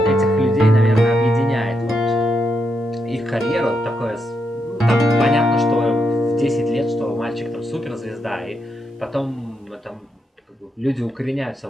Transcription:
Already playing: F4 A4
0.06 G2
0.60 A2
0.96 A#2 A#4
1.89 F4
3.40 A#4
4.80 A#2
4.90 A#3
5.00 D4
5.10 F4
5.20 A#4

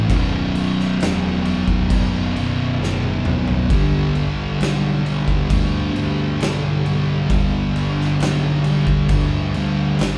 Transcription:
0.08 B0 B1 F#2 B2, kick, crash
0.54 B1 F#2 B2, crash
0.80 snare
0.99 E1 B1 F#2 B2, snare, crash
1.44 B1 F#2 B2, crash
1.68 kick
1.89 F#1 B1 F#2 B2, kick, crash
2.34 B1 F#2 B2, crash
2.79 F#1 B1 F#2 B2, snare
3.03 high tom
3.25 B1 F#2 B2, mid tom
3.48 floor tom
3.70 G1 G2 D3 G3, kick, crash
4.15 G2 D3 G3, crash
4.60 B1 G2 D3 G3, snare, crash
5.05 G2 D3 G3, crash
5.28 kick
5.50 D2 G2 D3 G3, kick, crash
5.95 G2 D3 G3, crash
6.39 B1 G2 D3 G3, snare, crash
6.84 G2 D3 G3, crash
7.29 G1 G2 D3 G3, kick, crash
7.33 G3
7.73 G2 D3 G3, crash
8.01 snare
8.18 B1 G2 D3 G3, crash
8.23 snare
8.63 G2 D3 G3, crash
8.87 kick
9.09 D2 G2 D3 G3, kick, crash
9.54 G2 D3 G3, crash
9.99 G#1 G2 D3 G3, snare, crash

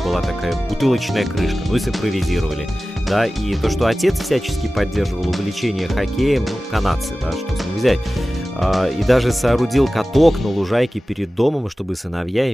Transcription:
Already playing: F3 A#3 C4 D4 F4 G4 A#4 F5 D6
0.13 G1, closed hi-hat
0.23 kick, snare, closed hi-hat, cowbell
0.41 F1, closed hi-hat
0.52 F1, kick, closed hi-hat, tambourine
0.70 D#4, closed hi-hat
0.80 A#5, closed hi-hat, high tom, cowbell
0.98 closed hi-hat, mid tom
1.08 F3 A#3 C4 D4 G4 F5, mid tom, open hi-hat
1.26 closed hi-hat, floor tom
1.36 F1 F3 G#3 D#4 G4 G5 D#6, kick, closed hi-hat, crash, tambourine, cowbell
1.55 closed hi-hat
1.65 kick, closed hi-hat, tambourine
1.83 G#1, closed hi-hat
1.93 snare, clap, closed hi-hat, tambourine, cowbell
2.12 closed hi-hat
2.22 F1, kick, open hi-hat, tambourine
2.40 kick, closed hi-hat
2.51 G#1, closed hi-hat, cowbell
2.68 G#1, closed hi-hat
2.79 closed hi-hat, tambourine
2.96 F1, kick, closed hi-hat
3.07 snare, clap, closed hi-hat, tambourine, cowbell
3.25 closed hi-hat
3.36 G#1, closed hi-hat, tambourine
3.52 D2, snare, closed hi-hat
3.63 D#2 F3 D4 D#4 G4 F5 D6, kick, closed hi-hat, tambourine, cowbell
3.81 closed hi-hat
3.92 closed hi-hat, tambourine
4.09 D#2, kick, closed hi-hat
4.20 snare, clap, closed hi-hat, tambourine, cowbell
4.38 closed hi-hat
4.49 D2, kick, open hi-hat, tambourine
4.66 closed hi-hat
4.77 D#2, kick, closed hi-hat, cowbell
4.95 D#2, closed hi-hat
5.05 kick, closed hi-hat, tambourine
5.23 D#2, closed hi-hat
5.33 snare, clap, closed hi-hat, tambourine, cowbell
5.51 closed hi-hat
5.62 closed hi-hat, tambourine
5.79 snare, closed hi-hat
5.89 A#1 G#3 C4 D4 A#4 C5 G#5, kick, closed hi-hat, cowbell
6.08 closed hi-hat
6.19 kick, closed hi-hat
6.36 C2, closed hi-hat
6.47 snare, clap, closed hi-hat, cowbell
6.65 closed hi-hat
6.75 G#1, kick, open hi-hat
6.92 kick, closed hi-hat
7.03 A#1, closed hi-hat, cowbell
7.21 A#1, closed hi-hat
7.31 G#3 C4 D4 A#4, closed hi-hat
7.49 G#1, kick, closed hi-hat
7.60 snare, clap, closed hi-hat, cowbell
7.78 closed hi-hat
7.88 A#1, closed hi-hat
8.06 B1, snare, closed hi-hat
8.16 C2 F3 C4 D4 A#4 F5, kick, closed hi-hat, cowbell
8.34 closed hi-hat
8.45 closed hi-hat
8.62 C2, kick, closed hi-hat
8.73 snare, clap, closed hi-hat, cowbell
8.91 closed hi-hat
9.02 A#1 D#5, kick, open hi-hat
9.19 closed hi-hat
9.29 C2 F5, kick, closed hi-hat, high tom, cowbell
9.48 C2, closed hi-hat, high tom
9.58 G#5, closed hi-hat
9.76 C2, closed hi-hat, mid tom
9.86 A#5, closed hi-hat, mid tom, cowbell
10.04 closed hi-hat
10.14 F1 F3 G#3 D#4 G4 G#4 G5, kick, crash, cowbell

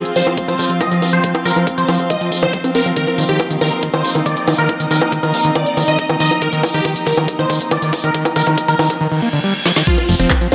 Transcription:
Already playing: F3 C4 F4 F5 C6
0.05 closed hi-hat
0.16 C2 F3 C5, open hi-hat
0.27 F1 F3, high bongo
0.38 kick, closed hi-hat
0.48 F3 C5, closed hi-hat, high bongo
0.59 F1 F3, open hi-hat
0.70 F1, closed hi-hat
0.81 F3 D#5, kick, closed hi-hat, high bongo
0.91 G1 F3, closed hi-hat
1.02 G1, open hi-hat, high bongo
1.13 G1 F3 C5, closed hi-hat
1.24 F3, kick, closed hi-hat
1.35 closed hi-hat, high bongo
1.45 F1 F3 A#4, open hi-hat
1.56 F1 F3, closed hi-hat, high bongo
1.67 kick, closed hi-hat
1.78 F3 C5, closed hi-hat
1.89 F1 F3, open hi-hat, high bongo
1.99 F1, closed hi-hat
2.10 F3 D#5, kick, closed hi-hat, high bongo
2.21 F3, closed hi-hat
2.32 D#1, open hi-hat
2.43 C2 D#3 C5, high bongo
2.53 G3, kick, closed hi-hat
2.64 F1 C4, closed hi-hat, high bongo
2.75 F1 C4 A#4, open hi-hat
2.86 F1 F3, closed hi-hat
2.96 D#3 A#3 A#4, kick, closed hi-hat
3.03 D#4
3.07 closed hi-hat, high bongo
3.18 D#1 D#3, open hi-hat
3.29 D#1 D#3 G4, closed hi-hat
3.40 kick, closed hi-hat, high bongo
3.50 D#3, closed hi-hat
3.61 A#1 D#3 A#4 D#5, open hi-hat, high bongo
3.72 D#1, closed hi-hat
3.83 D#3, kick, closed hi-hat
3.94 D#3 C5, closed hi-hat, high bongo
4.04 D#1, open hi-hat
4.15 D#1 D#3, closed hi-hat, high bongo
4.24 D#3 D5 A#5, kick, closed hi-hat
4.37 F1, closed hi-hat
4.48 F1 D#3, open hi-hat, high bongo
4.58 F1 D#3 A#4, closed hi-hat
4.69 kick, closed hi-hat, high bongo
4.80 D#3, closed hi-hat
4.91 D#1 D#3 A#4, open hi-hat
5.02 closed hi-hat, high bongo
5.12 D#3, kick, closed hi-hat
5.23 D#3 A#4, closed hi-hat, high bongo
5.34 D#1, open hi-hat
5.45 D#3, closed hi-hat
5.55 D#3 D5, kick, closed hi-hat, high bongo
5.66 closed hi-hat
5.77 A#1 D#3, open hi-hat, high bongo
5.88 A#1 D#3 D#5, closed hi-hat
5.99 kick, closed hi-hat
6.09 D#1 D#3, closed hi-hat, high bongo
6.20 D#3 D#5, open hi-hat
6.31 D#1, closed hi-hat, high bongo
6.42 D#3 A#4, kick, closed hi-hat
6.53 D#3, closed hi-hat
6.63 D#1, kick, open hi-hat, high bongo
6.74 D#3 G4, closed hi-hat
6.85 D#3, kick, closed hi-hat, high bongo
6.96 closed hi-hat
7.07 A#1 D#3 A#4, kick, open hi-hat
7.17 D#3, closed hi-hat, high bongo
7.28 kick, closed hi-hat
7.39 D#3 C5, closed hi-hat, high bongo
7.50 D#1 D#3, kick, open hi-hat
7.61 D#1, closed hi-hat
7.71 D#3 D5, kick, closed hi-hat, high bongo
7.82 F1 D#3, closed hi-hat
7.93 F1, kick, open hi-hat, high bongo
8.04 F1 D#3 A#4, closed hi-hat
8.14 D#3, kick, closed hi-hat
8.25 kick, closed hi-hat, high bongo
8.36 D#1 D#3 A#4, kick, open hi-hat
8.47 D#1 D#3, kick, closed hi-hat, high bongo
8.58 kick, closed hi-hat
8.68 D#3 A#4, kick, closed hi-hat
8.79 D#1 D#3, kick, open hi-hat, high bongo
8.90 D#1, kick, closed hi-hat
9.01 D#3, reverse cymbal
9.12 D#3
9.22 A#3
9.33 D3
9.44 G3
9.66 F3, snare
9.76 D#3, snare
9.87 F3 C4 F4, kick, closed hi-hat, crash
9.96 F4, closed hi-hat, high bongo
10.09 F1 F3, open hi-hat
10.20 F1 F3 C4, closed hi-hat
10.30 kick, clap, closed hi-hat, high bongo
10.41 F3, closed hi-hat
10.47 F5

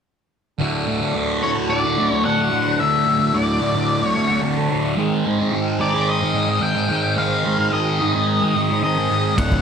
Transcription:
0.59 D2 A2 D3 D4 F#4 A4
0.86 D2 A2 D3
1.00 A2 D3
1.15 D2 A2 D3
1.43 D2 A2 D3 C#5
1.55 A2 D3
1.70 D5
1.83 A2 D3
1.96 D2 A2 D3
2.10 A2 D3 C#5
2.24 D2 A2 D3 F#5
2.37 A2 D3
2.51 D2 A2 D3
2.79 D2 A2 D3 E5
3.06 D2 A2 D3
3.19 A2 D3
3.33 D2 A2 D3 D5
3.60 D2 A2 D3
3.74 A2 D3
4.01 A2 D3 C#5
4.15 D2 A2 D3
4.28 A2 D3
4.41 D2 A2 D3
4.56 A2 D3
4.70 D2 A2 D3
4.96 G#2 D#3 G#3 C4 D#4 G#4
5.25 G#2 D#3 G#3
5.38 D#3 G#3
5.51 G#2 D#3 G#3
5.79 G#2 D#3 G#3 D5
5.94 D#3 G#3
6.09 D#5
6.21 D#3 G#3
6.34 G#2 D#3 G#3
6.47 D#3 G#3
6.60 G#2 D#3 G#3 G5
6.74 D#3 G#3
6.89 G#2 D#3 G#3
7.16 G#2 D#3 G#3 F5
7.44 G#2 D#3 G#3
7.58 D#3 G#3
7.72 G#2 D#3 G#3 D#5
8.00 G#2 D#3 G#3
8.13 D#3 G#3
8.41 D#3 G#3
8.54 G#2 D#3 G#3
8.70 D#3 G#3
8.82 G#2 D#3 G#3 D#5
8.96 D#3 G#3
9.09 G#2 D#3 G#3
9.36 D1 D2 A2 D3 D4 F#4 A4 F#5, kick, ride
9.52 kick, high conga

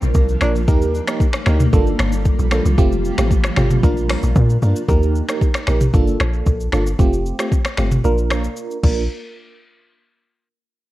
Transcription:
Already playing: A#3 D4 F4 A#4
0.02 A#1, shaker
0.14 C2, kick, shaker
0.29 shaker
0.41 A#1 A#3 D4 F4 A#4, finger snap, cross-stick, shaker
0.55 shaker
0.67 D#2 G3 A#3 D#4 G4 A#4, kick, shaker
0.82 shaker
0.94 shaker
1.07 A#3 D#4 G4 A#4, finger snap, cross-stick, shaker
1.20 kick, shaker
1.33 finger snap, cross-stick, shaker
1.46 D2 A#3 D#4 G4 A#4, finger snap, cross-stick, shaker
1.60 mid tom, shaker
1.73 G1 F3 A#3 D4 F4 A4, kick, shaker
1.87 shaker
1.99 G1, finger snap, cross-stick, shaker
2.12 shaker
2.25 kick, shaker
2.39 A#1, shaker
2.51 A#3 D4 F4 A4, finger snap, cross-stick, shaker
2.66 C2, shaker
2.78 F1 A3 C4 F4 G4, kick, shaker
2.92 shaker
3.05 shaker
3.18 A1 A3 C4 F4 G4, finger snap, cross-stick, shaker
3.31 kick, shaker
3.44 finger snap, cross-stick, shaker
3.56 G1 A3 C4 F4 G4, finger snap, cross-stick, mid tom, shaker
3.71 mid tom, shaker
3.83 A#1 A#3 D4 F4 A#4, kick, shaker
3.97 shaker
4.10 finger snap, cross-stick, open hi-hat, shaker
4.23 A#1, shaker
4.36 A#2, kick, shaker
4.50 shaker
4.62 G2 A#3 D4 F4 A#4, shaker
4.76 shaker
4.88 D#2 A#3 D#4 G4 A#4, kick, shaker
5.03 shaker
5.16 shaker
5.28 A#3 D#4 G4 A#4, finger snap, cross-stick, shaker
5.41 kick, shaker
5.54 finger snap, cross-stick, shaker
5.67 A#1 A#3 D#4 G4 A#4, finger snap, cross-stick, shaker
5.81 mid tom, shaker
5.94 G1 A#3 D4 F4 A4, kick, shaker
6.07 shaker
6.20 A#1, finger snap, cross-stick, shaker
6.33 shaker
6.46 A#1, kick, shaker
6.60 shaker
6.72 G1 A#3 D4 F4 A4, finger snap, cross-stick, shaker
6.87 shaker
6.99 F1 A3 C4 F4 G4, kick, shaker
7.13 shaker
7.26 shaker
7.39 A3 C4 F4 G4, finger snap, cross-stick, shaker
7.52 kick, shaker
7.65 finger snap, cross-stick, shaker
7.77 G1 A3 C4 F4 G4, finger snap, cross-stick, shaker
7.92 mid tom, shaker
8.04 A#1 A#3 D4 F4 A#4, shaker
8.18 shaker
8.31 finger snap, cross-stick, shaker
8.44 shaker
8.56 shaker
8.71 shaker
8.83 A#1 A#3 D4 F4 A#4, kick, crash

